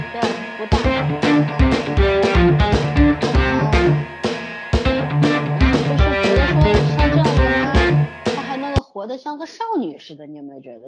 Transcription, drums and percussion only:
0.22 snare, crash
0.72 kick, snare, crash
0.85 kick
1.22 snare, crash
1.59 kick
1.71 snare, crash
1.97 kick
2.23 snare, crash
2.35 kick
2.60 kick
2.72 kick, snare, crash
2.97 kick
3.22 snare, crash
3.35 kick
3.72 kick, snare, crash
4.23 snare, crash
4.73 kick, snare, crash
4.85 kick
5.23 snare, crash
5.61 kick
5.73 snare, crash
5.98 kick
6.23 snare, crash
6.36 kick
6.61 kick
6.74 kick, snare, crash
6.99 kick
7.24 snare, crash
7.37 kick
7.75 kick, snare, crash
8.25 snare, crash

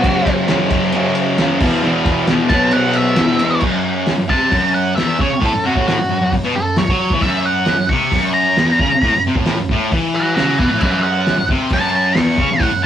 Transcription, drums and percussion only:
0.04 kick, ride
0.26 kick, snare, ride
0.48 snare, ride
0.70 kick, ride
0.92 ride
1.15 ride
1.38 snare, ride
1.60 kick, crash
2.05 kick, snare, ride
2.27 snare, ride
2.50 kick, ride
2.71 ride
2.93 ride
3.16 snare, ride
3.39 ride
3.60 kick, crash
4.06 snare, open hi-hat
4.29 kick
4.52 kick, open hi-hat
4.98 snare, open hi-hat
5.19 kick
5.42 kick, open hi-hat
5.76 kick
5.88 snare, open hi-hat
6.32 kick, open hi-hat
6.76 snare, open hi-hat
6.88 kick
7.10 kick
7.21 kick, open hi-hat
7.66 snare, open hi-hat
7.89 kick
8.12 kick, open hi-hat
8.57 snare, open hi-hat
8.79 kick
9.02 kick, open hi-hat
9.35 kick
9.46 snare, open hi-hat
9.69 kick
9.92 kick, open hi-hat
10.37 snare, open hi-hat
10.59 kick
10.81 kick, crash
11.26 snare, open hi-hat
11.49 kick
11.70 kick, open hi-hat
12.15 snare, open hi-hat
12.38 kick
12.60 kick, open hi-hat

